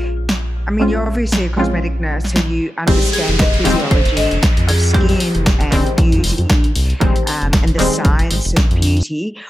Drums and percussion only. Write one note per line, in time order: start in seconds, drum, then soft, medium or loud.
0.29 snare loud
1.32 snare loud
2.24 snare soft
2.36 snare loud
2.88 kick loud
2.88 closed hi-hat medium
2.88 crash loud
3.02 closed hi-hat medium
3.13 open hi-hat loud
3.28 closed hi-hat soft
3.39 kick loud
3.39 snare loud
3.39 closed hi-hat medium
3.54 closed hi-hat medium
3.65 open hi-hat loud
3.80 closed hi-hat soft
3.91 kick loud
3.91 closed hi-hat medium
4.05 closed hi-hat medium
4.17 open hi-hat loud
4.31 closed hi-hat soft
4.43 kick loud
4.43 snare loud
4.43 closed hi-hat medium
4.57 closed hi-hat medium
4.69 open hi-hat loud
4.83 closed hi-hat soft
4.94 kick loud
4.94 closed hi-hat medium
5.09 open hi-hat medium
5.20 open hi-hat loud
5.35 closed hi-hat soft
5.46 kick loud
5.46 snare loud
5.46 closed hi-hat medium
5.61 closed hi-hat medium
5.72 kick medium
5.72 open hi-hat loud
5.86 closed hi-hat soft
5.98 kick loud
5.98 closed hi-hat medium
6.12 closed hi-hat medium
6.24 open hi-hat loud
6.38 closed hi-hat soft
6.50 kick loud
6.50 snare loud
6.50 closed hi-hat medium
6.64 closed hi-hat medium
6.75 open hi-hat loud
6.90 closed hi-hat soft
7.01 kick loud
7.01 closed hi-hat medium
7.16 closed hi-hat medium
7.27 open hi-hat loud
7.42 closed hi-hat soft
7.53 kick loud
7.53 snare loud
7.53 closed hi-hat medium
7.67 closed hi-hat medium
7.79 open hi-hat loud
7.93 closed hi-hat soft
8.05 kick loud
8.05 closed hi-hat medium
8.19 closed hi-hat medium
8.31 open hi-hat loud
8.45 closed hi-hat soft
8.56 kick loud
8.56 snare loud
8.56 closed hi-hat medium
8.71 closed hi-hat medium
8.82 open hi-hat loud
8.97 closed hi-hat soft